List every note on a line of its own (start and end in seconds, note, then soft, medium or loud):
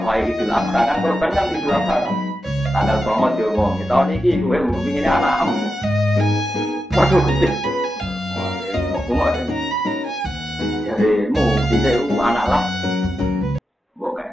0.01 0.19 C#5 medium
0.17 0.68 D#2 medium
0.17 0.41 D#5 medium
0.39 0.59 F#5 medium
0.57 0.77 F#3 medium
0.57 0.78 A#3 medium
0.57 0.78 C#4 medium
0.57 0.78 D#4 medium
0.57 0.79 G#5 loud
0.78 0.96 F#5 medium
0.94 1.16 F#3 medium
0.94 1.16 A#3 soft
0.94 1.16 C#4 soft
0.94 1.16 D#4 medium
0.94 1.15 A#5 medium
1.32 1.81 D#2 medium
1.32 1.56 F#5 loud
1.54 1.70 G#5 loud
1.68 1.90 F#3 medium
1.68 1.90 G#3 medium
1.68 1.90 B3 medium
1.68 1.90 D#4 medium
1.68 1.91 A#5 loud
1.90 2.07 G#5 medium
2.05 2.27 F#3 medium
2.05 2.28 G#3 medium
2.05 2.28 B3 medium
2.05 2.28 D#4 medium
2.05 2.26 B5 medium
2.44 2.93 C#2 medium
2.44 2.67 C#5 loud
2.65 2.83 F5 medium
2.80 3.01 F3 medium
2.80 3.01 G#3 medium
2.80 3.01 C#4 medium
2.80 3.02 D#4 medium
2.80 3.03 F#5 loud
3.02 3.19 F5 medium
3.17 3.38 F3 medium
3.17 3.39 G#3 medium
3.17 3.39 C#4 medium
3.17 3.39 D#4 medium
3.17 3.57 D#5 medium
3.56 3.94 F#2 medium
3.56 4.31 C#5 medium
3.91 4.13 F#3 medium
3.91 4.13 A#3 soft
3.91 4.13 C#4 medium
3.91 4.14 F#4 medium
4.14 4.30 A#2 medium
4.30 4.50 G#2 medium
4.30 4.51 F#3 medium
4.30 4.52 A#3 medium
4.30 4.52 C#4 medium
4.30 4.52 F#4 medium
4.51 4.67 F#2 medium
4.68 5.17 F#2 medium
4.73 5.12 C#5 loud
5.05 5.26 A#3 medium
5.05 5.26 C#4 medium
5.05 5.26 F4 medium
5.05 5.26 F#4 medium
5.05 5.27 A#4 medium
5.11 5.49 F5 loud
5.43 5.64 A#3 medium
5.43 5.64 C#4 medium
5.43 5.64 F4 medium
5.43 5.64 F#4 medium
5.43 5.65 A#4 medium
5.48 5.85 F#5 medium
5.82 6.29 G#2 medium
5.82 6.22 D#5 loud
6.16 6.37 A#3 medium
6.16 6.37 B3 medium
6.16 6.37 D#4 medium
6.16 6.37 G#4 medium
6.16 6.37 A#4 medium
6.20 6.76 G#5 loud
6.54 6.74 A#3 medium
6.54 6.75 B3 medium
6.54 6.75 D#4 medium
6.54 6.75 G#4 medium
6.54 6.75 A#4 medium
6.90 7.39 C#2 loud
6.90 7.14 F5 loud
7.12 7.30 G#5 loud
7.27 7.48 B3 medium
7.27 7.48 C#4 medium
7.27 7.48 F4 medium
7.27 7.48 G#4 medium
7.27 7.48 B4 medium
7.27 7.48 A#5 loud
7.47 7.65 G#5 loud
7.63 7.84 B3 medium
7.63 7.85 C#4 medium
7.63 7.85 F4 medium
7.63 7.85 G#4 medium
7.63 7.85 B4 medium
7.63 7.85 B5 loud
7.84 8.01 G#5 loud
8.00 8.50 F#2 medium
8.00 8.75 F5 loud
8.36 8.58 A#3 medium
8.36 8.58 C#4 medium
8.36 8.58 F4 medium
8.36 8.58 F#4 medium
8.36 8.58 A#4 medium
8.73 8.94 F2 medium
8.73 8.95 A#3 medium
8.73 8.95 C#4 medium
8.73 8.95 F4 medium
8.73 8.95 F#4 medium
8.73 8.95 A#4 medium
8.73 8.96 D#5 medium
8.95 9.12 D#2 medium
8.95 9.12 C#5 medium
9.13 9.62 D#2 medium
9.13 9.36 D#5 loud
9.34 9.51 F#5 medium
9.47 9.69 A#3 medium
9.47 9.69 C#4 medium
9.47 9.69 D#4 medium
9.47 9.70 F#4 medium
9.47 9.70 A#4 medium
9.51 9.72 A#5 loud
9.71 9.88 B5 medium
9.85 10.06 A#3 medium
9.85 10.06 C#4 medium
9.85 10.06 D#4 medium
9.85 10.07 F#4 medium
9.85 10.07 A#4 medium
9.85 10.06 A#5 loud
10.06 10.26 G#5 loud
10.24 10.72 D#2 loud
10.24 10.98 F#5 loud
10.59 10.80 G#3 medium
10.59 10.80 B3 medium
10.59 10.81 D#4 medium
10.59 10.81 F#4 medium
10.59 10.81 G#4 medium
10.98 11.18 G#3 medium
10.98 11.18 B3 medium
10.98 11.19 D#4 medium
10.98 11.19 F#4 medium
10.98 11.19 G#4 medium
11.35 11.83 C#2 loud
11.35 11.59 C#5 loud
11.57 11.75 F5 loud
11.72 11.92 G#3 medium
11.72 11.92 C#4 medium
11.72 11.92 D#4 medium
11.72 11.92 F4 medium
11.72 11.92 G#4 medium
11.72 11.95 F#5 loud
11.93 12.09 F5 loud
12.09 12.29 G#3 medium
12.09 12.30 C#4 medium
12.09 12.29 D#4 medium
12.09 12.29 F4 medium
12.09 12.29 G#4 medium
12.09 12.47 F5 loud
12.46 12.83 F#2 loud
12.46 13.20 F#5 loud
12.83 13.03 F#3 medium
12.83 13.03 A#3 medium
12.83 13.03 C#4 medium
12.83 13.04 F#4 medium
12.83 13.04 A#4 medium
13.03 13.18 F2 medium
13.18 13.39 D#2 medium
13.18 13.40 F#3 medium
13.18 13.40 A#3 medium
13.18 13.40 C#4 medium
13.18 13.40 F#4 medium
13.18 13.40 A#4 medium
13.41 13.56 C#2 medium
13.41 13.57 B4 medium